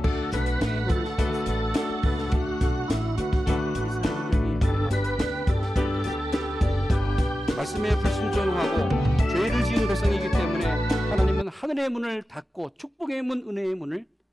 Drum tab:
CC |x---------------|----------------|----------------|----------------|
HH |--xxx-x-x-x-x-o-|x-x-x-x-x-x-x-x-|x-xxx-x-x-x-x-x-|x-x-xxx-x-x-----|
SD |--o-o--o----o--o|--o-o--o----o---|--o-o--o----o---|--o-o--o----o---|
T1 |----------------|----------------|----------------|-------------o--|
T2 |----------------|----------------|----------------|--------------o-|
FT |----------------|----------------|----------------|---------------o|
BD |o-----o-o-----o-|o-o----oo-----o-|o-----o-o-----o-|o-o----oo-------|

CC |----------------|
HH |x-xxxxx-x-x-x-x-|
SD |----o--o----o---|
T1 |----------------|
T2 |----------------|
FT |----------------|
BD |o-----o-o-----o-|